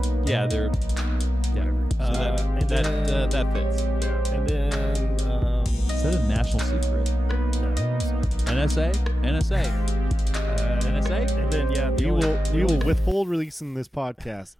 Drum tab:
CC |------------------------------------------------|------------------------------------------------|------------------------------------------------|x-----------------------------------------------|
HH |x-----x-----x-----x-x-x-x-----x-----x-----------|x-----x-----x-----x-x-x-x-----x-----x-----------|x-----x-----x-----x-----x-----x-----x-----------|x-----x-----x-----x-x-x-x-----x-----x-----------|
CP |------------------------x-----------------------|------------------------x-----------------------|------------------------x-----------------------|------------------------x-----------------------|
SD |------------------------------------------------|------------------------------------------------|------------------------------------------------|------------------------------------------r-----|
BD |------------------o-----------------------------|o-----------------o-----------------------------|------------------o-----------------------o-----|o-----------------o-----------------------------|

CC |------------------------------------------------|------------------------------------------------|------------------------------------------------|
HH |x-----x-----x-----x-x-x-x-----x-----x-----------|x-----x-----x-----x-x-x-x-----x-----x-----------|x-----x-----x-----x-----x-----x-----x-----------|
CP |------------------------x-----------------------|------------------------x-----------------------|------------------------x-----------------------|
SD |---------------------------------------r--------|------------------------------------------r-----|---------------------------------------r--------|
BD |------------------o-----------------------------|o-----------------o-----------------------------|------------------o-----------------------o-----|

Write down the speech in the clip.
Yeah, they're yeah. whatever. So Uh, that and that then uh, that fits. yeah, and then um, Is that a national secret? no, that's not. NSA, NSA, Uh, NSA. and then yeah, the we only, will the we only will withhold releasing this podcast